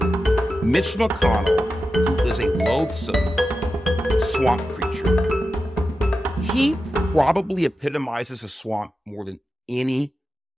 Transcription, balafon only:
0.02 0.26 G4 medium
0.25 0.50 A4 medium
0.50 0.75 G4 medium
0.74 1.08 B4 medium
1.22 1.44 B4 loud
1.47 1.93 A4 loud
1.94 2.05 A4 loud
2.19 2.43 B4 medium
2.42 2.50 A4 medium
2.60 2.66 E5 medium
2.66 3.00 D5 loud
3.14 3.25 D5 loud
3.38 3.85 B4 loud
3.86 4.04 B4 loud
4.05 4.10 B4 medium
4.11 4.33 A4 medium
4.35 4.79 G4 loud
4.83 5.07 G4 medium
5.07 5.23 A4 medium
5.24 5.30 A4 medium
5.31 6.02 G4 medium
6.03 6.46 G4 medium
6.96 7.18 G4 medium

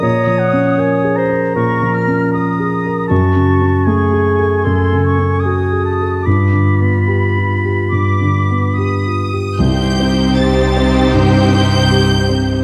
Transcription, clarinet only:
0.03 1.15 C#5 medium
1.18 1.55 C5 medium
1.56 2.70 A#4 medium
3.10 3.90 F#4 medium
3.88 4.65 G#4 medium
4.65 5.48 A4 medium
5.46 6.27 F#4 medium
6.26 9.18 F4 medium

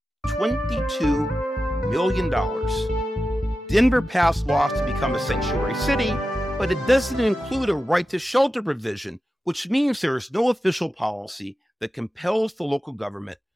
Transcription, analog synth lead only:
0.24 0.78 D5 loud
0.77 1.03 C5 loud
1.03 1.31 A4 medium
1.30 1.82 C5 loud
1.83 2.32 B4 medium
2.36 2.86 A4 medium
2.89 3.39 A4 medium
4.49 5.04 D5 loud
5.02 5.30 C5 loud
5.29 5.57 A4 medium
5.55 6.10 B4 loud
6.08 6.61 D5 loud
6.61 7.11 C5 loud
7.14 7.64 E5 loud

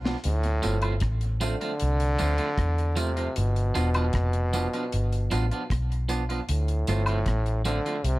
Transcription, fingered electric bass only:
0.00 0.14 B1 medium
0.25 0.59 D2 loud
0.65 0.98 G1 medium
1.02 1.53 A1 loud
1.82 2.15 C2 loud
2.21 2.38 D2 loud
2.58 3.26 E2 loud
3.37 3.71 G1 loud
3.76 4.10 E1 loud
4.14 4.66 F1 medium
4.93 5.27 G1 loud
5.32 5.49 A1 loud
5.71 6.39 B1 medium
6.49 6.83 D2 loud
6.88 7.22 G1 loud
7.27 7.78 A1 medium
8.04 8.19 C2 loud

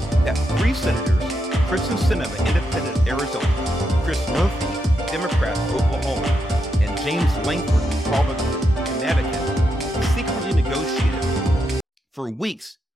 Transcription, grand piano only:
0.12 0.27 C4 medium
0.12 0.27 F4 medium
0.12 0.27 A4 medium
0.12 0.27 D5 loud
0.49 0.80 C4 medium
0.49 0.80 F4 medium
0.49 0.80 A4 medium
0.49 0.80 D5 medium
0.83 0.98 C4 loud
0.83 0.98 F4 medium
0.83 0.98 A4 medium
0.83 0.98 D5 loud
1.20 1.28 C4 loud
1.20 1.28 F4 medium
1.20 1.28 A4 loud
1.20 1.28 D5 loud
1.30 1.64 C4 medium
1.30 1.64 F4 medium
1.30 1.64 A4 medium
1.30 1.64 E5 medium
1.67 1.98 C4 medium
1.67 1.98 G4 medium
1.67 1.99 A4 medium
1.67 1.98 F5 loud
2.01 2.16 C4 medium
2.01 2.16 G4 medium
2.01 2.16 A4 medium
2.01 2.16 F5 loud
2.38 2.69 C4 medium
2.38 2.69 G4 medium
2.38 2.69 A4 medium
2.38 2.69 F5 medium
2.72 2.87 C4 loud
2.72 2.87 G4 medium
2.72 2.87 A4 medium
2.72 2.87 F5 loud
3.09 3.17 C4 loud
3.09 3.17 G4 medium
3.09 3.17 A4 medium
3.09 3.17 F5 loud
3.19 3.53 C4 medium
3.19 3.53 G4 medium
3.19 3.53 A4 medium
3.19 3.53 G5 medium
3.56 3.87 C4 medium
3.56 3.87 G4 medium
3.56 3.87 A4 medium
3.56 3.87 F5 loud
3.90 4.05 D4 medium
3.90 4.05 A#4 medium
3.90 4.05 C5 medium
3.90 4.05 F5 loud
4.27 4.58 D4 medium
4.27 4.58 A#4 medium
4.27 4.58 C5 medium
4.27 4.58 F5 medium
4.61 4.76 D4 loud
4.61 4.76 A#4 medium
4.61 4.76 C5 medium
4.61 4.76 F5 loud
4.98 5.06 D4 loud
4.98 5.06 A#4 medium
4.98 5.06 C5 medium
4.98 5.06 F5 loud
5.08 5.42 D4 medium
5.08 5.42 A#4 medium
5.08 5.42 C5 medium
5.08 5.42 G5 medium
5.45 5.76 D4 medium
5.45 5.76 A#4 medium
5.45 5.76 C5 medium
5.45 5.76 F5 loud
5.79 5.94 D4 medium
5.79 5.94 G4 medium
5.79 5.94 A4 medium
5.79 5.94 F5 loud
6.16 6.47 D4 medium
6.16 6.47 G4 medium
6.16 6.47 A4 medium
6.16 6.47 F5 medium
6.50 6.65 D4 loud
6.50 6.65 G4 medium
6.50 6.65 A4 medium
6.50 6.65 F5 loud
6.87 6.95 D4 loud
6.87 6.95 G4 medium
6.87 6.95 A4 loud
6.87 6.95 F5 loud
6.97 7.31 D4 medium
6.97 7.31 G4 medium
6.97 7.31 A4 medium
6.97 7.31 G5 medium
7.34 7.65 D4 medium
7.34 7.65 G4 medium
7.34 7.65 A4 medium
7.34 7.65 F5 loud
7.68 7.83 C4 medium
7.68 7.83 F4 medium
7.68 7.83 A4 medium
7.68 7.83 D5 loud
8.05 8.36 C4 medium
8.05 8.36 F4 medium
8.05 8.36 A4 medium
8.05 8.36 D5 loud
8.39 8.54 C4 loud
8.39 8.54 F4 medium
8.39 8.54 A4 medium
8.39 8.54 D5 loud
8.76 8.84 C4 loud
8.76 8.84 F4 loud
8.76 8.84 A4 medium
8.76 8.84 D5 loud
8.86 9.20 C4 medium
8.86 9.20 F4 medium
8.86 9.20 A4 medium
8.86 9.20 E5 medium
9.23 9.54 C4 medium
9.23 9.54 G4 medium
9.23 9.54 A4 medium
9.23 9.54 F5 loud
9.57 9.72 C4 medium
9.57 9.72 G4 medium
9.57 9.72 A4 medium
9.57 9.72 F5 loud
9.94 10.25 C4 medium
9.94 10.25 G4 medium
9.94 10.25 A4 medium
9.94 10.25 F5 medium
10.27 10.43 C4 loud
10.27 10.43 G4 loud
10.27 10.43 A4 medium
10.27 10.43 F5 loud
10.65 10.73 C4 loud
10.65 10.73 G4 loud
10.65 10.73 A4 loud
10.65 10.73 F5 loud
10.75 11.09 C4 medium
10.75 11.09 G4 medium
10.75 11.09 A4 medium
10.75 11.09 G5 medium
11.12 11.43 C4 medium
11.12 11.43 G4 medium
11.12 11.43 A4 medium
11.12 11.43 F5 loud
11.46 11.61 D4 medium
11.46 11.61 A#4 medium
11.46 11.61 C5 medium
11.46 11.61 F5 loud

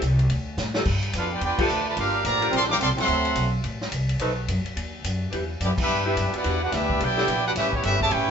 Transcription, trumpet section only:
1.18 1.32 D4 medium
1.18 1.31 A4 medium
1.18 1.31 B4 medium
1.18 1.32 F5 medium
1.34 1.42 F4 medium
1.34 1.42 B4 medium
1.34 1.42 D5 medium
1.34 1.42 G5 medium
1.44 1.59 F4 medium
1.44 1.59 B4 medium
1.44 1.59 D5 medium
1.44 1.59 G5 medium
1.60 1.87 F4 medium
1.60 1.87 B4 medium
1.60 1.87 D5 medium
1.60 1.87 A5 medium
1.88 1.97 F4 medium
1.88 1.97 B4 medium
1.88 1.97 D5 medium
1.88 1.97 A5 medium
1.99 2.24 D4 medium
1.99 2.24 G4 medium
1.99 2.24 A#4 medium
1.99 2.24 F5 loud
2.26 2.52 G4 medium
2.26 2.51 D5 medium
2.26 2.52 F5 medium
2.26 2.52 A#5 loud
2.56 2.63 A4 medium
2.56 2.63 D5 medium
2.56 2.63 F5 medium
2.56 2.63 C6 loud
2.71 2.77 A#4 medium
2.71 2.76 F5 medium
2.71 2.76 G5 medium
2.71 2.76 D6 medium
2.81 2.89 A4 medium
2.81 2.89 D5 medium
2.81 2.89 F5 medium
2.81 2.89 C6 loud
3.00 3.51 A4 medium
3.00 3.51 E5 medium
3.00 3.51 F#5 medium
3.00 3.52 C6 medium
5.64 5.71 B3 medium
5.64 5.71 E4 medium
5.64 5.70 G4 medium
5.64 5.71 D5 medium
5.82 6.06 D4 medium
5.82 6.06 G4 medium
5.82 6.06 B4 medium
5.82 6.06 E5 loud
6.08 6.33 D4 medium
6.08 6.33 G4 medium
6.08 6.33 B4 medium
6.08 6.33 E5 medium
6.36 6.62 E4 medium
6.36 6.62 B4 medium
6.36 6.63 D5 medium
6.36 6.62 F#5 medium
6.63 6.73 D4 medium
6.63 6.72 G4 medium
6.63 6.72 B4 medium
6.63 6.72 F#5 medium
6.73 7.00 D4 medium
6.73 7.01 G4 medium
6.73 7.00 B4 medium
6.73 7.00 E5 loud
7.03 7.46 E4 medium
7.03 7.46 B4 medium
7.03 7.46 D5 medium
7.03 7.46 G5 loud
7.47 7.51 D4 medium
7.47 7.51 G4 medium
7.47 7.51 B4 medium
7.47 7.51 F#5 medium
7.57 7.72 C#4 medium
7.57 7.72 G4 medium
7.57 7.72 B4 medium
7.57 7.72 E5 loud
7.75 7.84 B3 medium
7.75 7.84 E4 medium
7.75 7.83 G4 medium
7.75 7.84 C#5 medium
7.85 8.00 C#4 medium
7.85 8.00 G4 medium
7.85 8.00 B4 medium
7.85 8.00 E5 loud
8.02 8.11 G4 medium
8.02 8.10 C#5 loud
8.02 8.11 E5 medium
8.02 8.11 A5 loud
8.11 8.30 E4 loud
8.11 8.30 B4 loud
8.11 8.30 C#5 medium
8.11 8.30 G5 loud

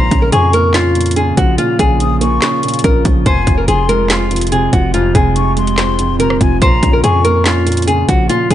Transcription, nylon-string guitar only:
0.00 0.20 C5 loud
0.22 0.31 A#4 medium
0.33 0.51 G#4 medium
0.54 0.72 A#4 medium
0.74 1.14 F4 medium
1.16 1.35 G#4 medium
1.37 1.56 F#4 medium
1.58 1.77 F4 loud
1.79 2.80 G#4 medium
2.84 3.03 A#4 medium
3.26 3.56 C5 loud
3.58 3.67 A#4 medium
3.68 3.86 G#4 medium
3.89 4.07 A#4 medium
4.10 4.50 F4 medium
4.52 4.70 G#4 medium
4.73 4.91 F#4 medium
4.94 5.12 F4 loud
5.15 6.16 G#4 medium
6.20 6.38 A#4 medium
6.62 6.91 C5 loud
6.93 7.02 A#4 medium
7.04 7.22 G#4 medium
7.25 7.43 A#4 medium
7.46 7.85 F4 medium
7.87 8.06 G#4 medium
8.09 8.27 F#4 medium
8.29 8.48 F4 loud
8.51 8.54 G#4 medium

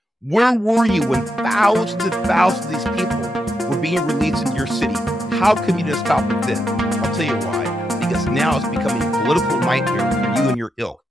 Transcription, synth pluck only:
0.77 0.82 A#3 medium
0.89 0.94 A#3 loud
1.01 1.06 A#3 loud
1.14 1.19 A#3 loud
1.38 1.43 A#3 loud
1.63 1.68 F4 medium
1.75 1.80 F3 loud
2.00 2.05 F4 loud
2.12 2.17 A#3 loud
2.24 2.35 A#3 medium
2.37 2.42 A#3 medium
2.49 2.57 C4 medium
2.73 2.78 A#3 medium
2.86 2.91 A#3 loud
2.98 3.03 A#3 loud
3.10 3.15 A#3 medium
3.35 3.40 A#3 loud
3.60 3.65 F4 medium
3.72 3.77 F3 loud
3.96 4.01 F4 loud
4.09 4.14 A#3 loud
4.21 4.32 A#3 medium
4.33 4.38 A#3 medium
4.46 4.54 C4 medium
4.70 4.75 A#3 medium
4.82 4.87 A#3 loud
4.95 5.00 A#3 loud
5.07 5.12 A#3 loud
5.32 5.37 A#3 medium
5.56 5.61 F4 medium
5.69 5.74 F3 loud
5.93 5.98 F4 loud
6.05 6.10 A#3 loud
6.18 6.29 A#3 medium
6.30 6.35 A#3 medium
6.42 6.51 C4 medium
6.67 6.72 A#3 medium
6.79 6.84 A#3 loud
6.92 6.97 A#3 medium
7.04 7.09 A#3 loud
7.28 7.33 A#3 loud
7.53 7.58 F4 medium
7.65 7.70 F3 loud
7.90 7.98 A#3 medium
8.02 8.10 F3 loud
8.14 8.19 F4 medium
8.27 8.32 F4 medium
8.39 8.47 A#3 loud
8.64 8.69 A#3 medium
8.76 8.84 C4 medium
8.88 8.93 A#3 loud
9.01 9.06 A#3 loud
9.25 9.30 A#3 loud
9.50 9.55 F4 medium
9.62 9.67 F3 loud
9.87 9.92 F4 loud
9.99 10.04 A#3 loud
10.11 10.22 A#3 medium
10.23 10.28 A#3 medium
10.36 10.44 C4 medium

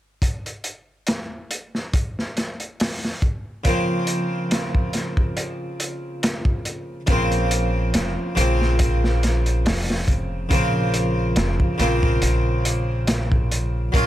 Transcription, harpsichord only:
3.64 6.99 C#3 medium
3.64 7.00 F3 medium
3.64 7.01 A#3 medium
3.68 7.02 C4 medium
7.07 8.31 C#3 medium
7.07 8.32 F3 medium
7.07 8.33 A#3 medium
7.12 8.34 C4 medium
8.35 10.46 C#3 medium
8.35 10.46 F3 medium
8.35 10.47 A#3 medium
8.40 10.48 C4 medium
10.49 11.74 C#3 medium
10.49 11.75 F3 medium
10.49 11.75 A#3 medium
10.53 11.76 C4 medium
11.78 13.88 C#3 medium
11.78 13.89 F3 medium
11.78 13.90 A#3 medium
11.82 13.91 C4 loud
13.92 14.06 F#3 medium
13.92 14.06 A#3 medium
13.92 14.06 C#4 medium
13.97 14.06 F4 medium

